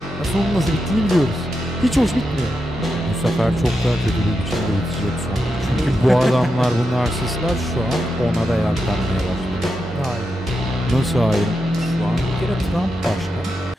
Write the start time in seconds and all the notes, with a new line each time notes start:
Already playing: F#1 F#2
0.24 B0 B1, kick, ride
0.66 E1 E2, kick, ride
1.09 snare, ride
1.52 ride
1.94 D1 D2, kick, ride
2.38 ride
2.79 E1 E2, snare
3.25 snare
3.44 floor tom
3.64 B0 B1, kick, crash, ride
4.07 E1 E2, kick, ride
4.51 snare, ride
4.93 ride
5.35 B0 B1, kick, ride
5.59 snare
5.77 F#1 F#2, kick, ride
6.21 snare, ride
6.63 ride
7.05 B0 B1, kick, ride
7.48 E1 E2, kick, ride
7.91 snare, ride
8.34 ride
8.75 B0 B1, kick, ride
9.00 snare
9.18 F#1 F#2, kick, ride
9.62 snare, ride
10.04 ride
10.47 B0 B1, kick, ride
10.88 E1 E2, kick, ride
11.32 snare, ride
11.74 ride
12.17 B0 B1, kick, ride
12.60 F#1 F#2, kick, ride
13.03 snare, ride
13.44 ride